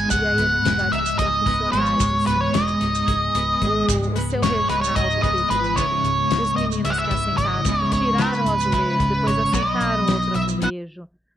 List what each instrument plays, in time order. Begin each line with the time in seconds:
Already playing: clean electric guitar G#3 B3 D#4 G#4, lead electric guitar G#5
0.10 fingered electric bass C#1, clean electric guitar G#2, lead electric guitar F#5, kick, closed hi-hat, maracas
0.38 fingered electric bass C#1, clean electric guitar B3, closed hi-hat
0.65 fingered electric bass E1, clean electric guitar G#3, snare, closed hi-hat
0.79 maracas
0.92 fingered electric bass C#1, clean electric guitar D#4, lead electric guitar E5, closed hi-hat
1.06 maracas
1.19 fingered electric bass C#1, clean electric guitar G#4, lead electric guitar D#5, kick, closed hi-hat
1.46 fingered electric bass C#1, clean electric guitar B3, kick, snare, closed hi-hat
1.72 fingered electric bass G#1, clean electric guitar G#3, lead electric guitar C#5, closed hi-hat
1.86 maracas
1.99 fingered electric bass C#1, clean electric guitar G#2, kick, closed hi-hat, maracas
2.26 fingered electric bass C#1, clean electric guitar B3, lead electric guitar B4, snare, closed hi-hat
2.41 lead electric guitar C#5
2.54 fingered electric bass E1, clean electric guitar G#3, lead electric guitar D#5, snare, closed hi-hat
2.68 maracas
2.81 fingered electric bass C#1, clean electric guitar D#4, snare, closed hi-hat
2.95 maracas
3.07 fingered electric bass C#1, clean electric guitar G#4, kick, closed hi-hat
3.35 fingered electric bass C#1, clean electric guitar B3, closed hi-hat
3.62 fingered electric bass G#1, clean electric guitar G#3, kick, closed hi-hat
3.88 fingered electric bass C#1, clean electric guitar G#2, kick, closed hi-hat, maracas
4.03 maracas
4.15 fingered electric bass C#1, clean electric guitar B3, snare, closed hi-hat
4.30 maracas
4.42 fingered electric bass E1, clean electric guitar G#3, lead electric guitar C#5, snare, closed hi-hat, maracas
4.69 fingered electric bass C#1, clean electric guitar D#4, lead electric guitar B4, snare, closed hi-hat
4.82 lead electric guitar C#5, maracas
4.95 fingered electric bass C#1, clean electric guitar G#4, lead electric guitar D#5, kick, closed hi-hat, maracas
5.11 maracas
5.22 fingered electric bass C#1, clean electric guitar B3, lead electric guitar D#5, kick, closed hi-hat
5.37 maracas
5.49 fingered electric bass G#1, clean electric guitar G#3, lead electric guitar B4, closed hi-hat
5.64 maracas
5.75 fingered electric bass C#1, clean electric guitar C#2 G#2 C#3 G#3 B3 E4, lead electric guitar C#5, kick, closed hi-hat, maracas
6.04 fingered electric bass C#1, closed hi-hat, maracas
6.31 fingered electric bass C#1, snare, closed hi-hat
6.44 maracas
6.56 fingered electric bass C#1, lead electric guitar D#5, closed hi-hat
6.72 maracas
6.83 fingered electric bass C#1, clean electric guitar C#2 G#2 C#3 G#3 B3, lead electric guitar E5, closed hi-hat, maracas
6.88 clean electric guitar E4, lead electric guitar F#5
6.98 lead electric guitar E5
7.11 fingered electric bass C#1, kick, closed hi-hat
7.37 fingered electric bass G#1, lead electric guitar D#5, kick, closed hi-hat
7.65 fingered electric bass C#1, clean electric guitar C#2 G#2 C#3 G#3 B3, kick, closed hi-hat, maracas
7.69 clean electric guitar E4
7.81 lead electric guitar C#5
7.92 fingered electric bass C#1, lead electric guitar C#5, kick, closed hi-hat, maracas
8.18 lead electric guitar B4, snare, closed hi-hat
8.33 maracas
8.46 fingered electric bass C#1, closed hi-hat
8.60 maracas
8.72 clean electric guitar C#2 G#2 C#3 G#3 B3 E4, lead electric guitar B4, kick, closed hi-hat, maracas
9.00 fingered electric bass C#1, kick, closed hi-hat
9.26 fingered electric bass G#1, lead electric guitar C#5, closed hi-hat
9.52 fingered electric bass B1, clean electric guitar B2 F#3 B3 D#4 F#4 B4, lead electric guitar D#5, kick, closed hi-hat, maracas
9.80 fingered electric bass B1, closed hi-hat, maracas
10.07 fingered electric bass B1, snare, closed hi-hat
10.22 maracas
10.34 fingered electric bass B1, lead electric guitar E5, snare, closed hi-hat
10.48 maracas
10.61 fingered electric bass B1, clean electric guitar B2 F#3 B3 D#4 F#4, lead electric guitar F#5, closed hi-hat, maracas
10.65 clean electric guitar B4